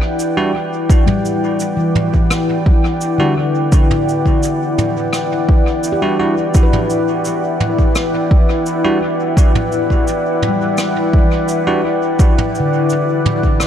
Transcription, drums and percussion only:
0.19 cabasa
0.90 kick, cabasa
1.07 mid tom
1.25 cabasa
1.60 cabasa
1.95 mid tom
2.14 kick
2.30 cross-stick, cabasa
2.66 kick
3.01 cabasa
3.72 kick, cabasa
3.91 mid tom
4.09 cabasa
4.26 kick
4.43 cabasa
4.78 mid tom, cabasa
5.13 cross-stick, cabasa
5.49 kick
5.83 cabasa
6.54 kick, cabasa
6.73 mid tom
6.90 cabasa
7.25 cabasa
7.60 mid tom
7.79 kick
7.95 cross-stick, cabasa
8.31 kick
8.66 cabasa
9.37 kick, cabasa
9.55 mid tom
9.72 cabasa
9.90 kick
10.07 cabasa
10.42 mid tom
10.77 cross-stick, cabasa
11.13 kick
11.48 cabasa
12.19 kick, cabasa
12.38 mid tom
12.55 cabasa
12.90 cabasa
13.26 mid tom
13.43 kick
13.60 cross-stick, cabasa

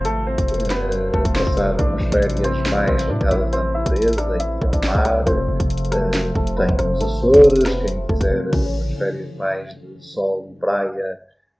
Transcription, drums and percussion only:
0.05 closed hi-hat
0.38 kick, closed hi-hat
0.48 closed hi-hat
0.54 closed hi-hat
0.60 closed hi-hat
0.65 closed hi-hat
0.70 snare, closed hi-hat
0.92 closed hi-hat
1.14 kick
1.25 kick, closed hi-hat
1.35 snare
1.47 kick
1.57 closed hi-hat
1.79 kick, closed hi-hat
2.12 kick, closed hi-hat
2.22 closed hi-hat
2.30 closed hi-hat
2.37 closed hi-hat
2.44 closed hi-hat
2.66 snare, closed hi-hat
2.88 kick
2.99 closed hi-hat
3.21 kick
3.31 closed hi-hat
3.53 closed hi-hat
3.86 kick, closed hi-hat
3.96 closed hi-hat
4.02 closed hi-hat
4.08 closed hi-hat
4.13 closed hi-hat
4.18 cross-stick, closed hi-hat
4.40 closed hi-hat
4.61 kick
4.73 kick, closed hi-hat
4.83 snare
4.95 kick
5.05 cross-stick, closed hi-hat
5.27 kick, closed hi-hat
5.60 kick, closed hi-hat
5.70 closed hi-hat
5.77 closed hi-hat
5.85 closed hi-hat
5.92 cross-stick, closed hi-hat
6.14 snare, closed hi-hat
6.35 kick
6.47 closed hi-hat
6.69 kick
6.79 cross-stick, closed hi-hat
7.01 closed hi-hat
7.34 kick, closed hi-hat
7.44 closed hi-hat
7.50 closed hi-hat
7.56 closed hi-hat
7.61 closed hi-hat
7.66 cross-stick, snare, closed hi-hat
7.88 closed hi-hat
8.09 kick
8.21 kick, closed hi-hat
8.53 kick, crash

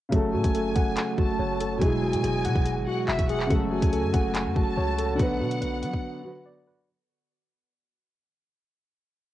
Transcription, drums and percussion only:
0.12 kick, closed hi-hat
0.44 kick, closed hi-hat
0.55 closed hi-hat
0.76 kick, closed hi-hat
0.97 clap, closed hi-hat
1.18 kick
1.60 closed hi-hat
1.81 kick, closed hi-hat
2.13 closed hi-hat
2.24 closed hi-hat
2.45 closed hi-hat
2.55 kick
2.66 closed hi-hat
3.08 clap
3.19 kick, closed hi-hat
3.29 closed hi-hat
3.40 clap
3.51 kick, closed hi-hat
3.82 kick, closed hi-hat
3.93 closed hi-hat
4.14 kick, closed hi-hat
4.35 clap, closed hi-hat
4.56 kick
4.99 closed hi-hat
5.20 kick, closed hi-hat
5.51 closed hi-hat
5.62 closed hi-hat
5.83 closed hi-hat
5.93 kick

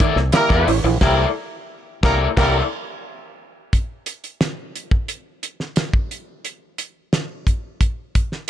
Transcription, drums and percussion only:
0.00 kick, closed hi-hat
0.17 snare
0.32 snare, closed hi-hat
0.50 kick, snare
0.68 open hi-hat
1.01 kick, snare, crash
2.03 kick, snare
2.37 kick, snare, crash
3.73 kick, closed hi-hat
4.06 closed hi-hat
4.24 closed hi-hat
4.41 snare, closed hi-hat
4.76 closed hi-hat
4.91 kick
5.08 closed hi-hat
5.43 closed hi-hat
5.60 snare
5.76 snare, closed hi-hat
5.93 kick
6.11 closed hi-hat
6.45 closed hi-hat
6.78 closed hi-hat
7.13 snare, closed hi-hat
7.47 kick, closed hi-hat
7.81 kick, closed hi-hat
8.15 kick, closed hi-hat
8.32 snare

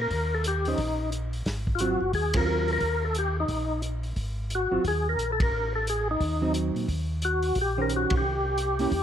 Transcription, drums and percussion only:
0.11 kick, open hi-hat
0.44 closed hi-hat
0.65 open hi-hat
0.78 kick, open hi-hat
1.12 closed hi-hat
1.33 open hi-hat
1.46 kick, snare, open hi-hat
1.67 kick
1.79 closed hi-hat
2.13 kick, open hi-hat
2.34 kick, ride
2.68 open hi-hat
2.81 kick, open hi-hat
3.15 closed hi-hat
3.48 kick, open hi-hat
3.82 closed hi-hat
4.03 open hi-hat
4.16 kick, open hi-hat
4.50 closed hi-hat
4.85 kick, open hi-hat
5.19 closed hi-hat
5.40 kick, ride
5.87 closed hi-hat
6.20 kick, open hi-hat
6.54 closed hi-hat
6.76 open hi-hat
6.88 kick, open hi-hat
7.22 closed hi-hat
7.43 open hi-hat
7.55 kick, open hi-hat
7.89 closed hi-hat
8.10 kick, ride
8.58 closed hi-hat
8.79 open hi-hat
8.92 kick, open hi-hat

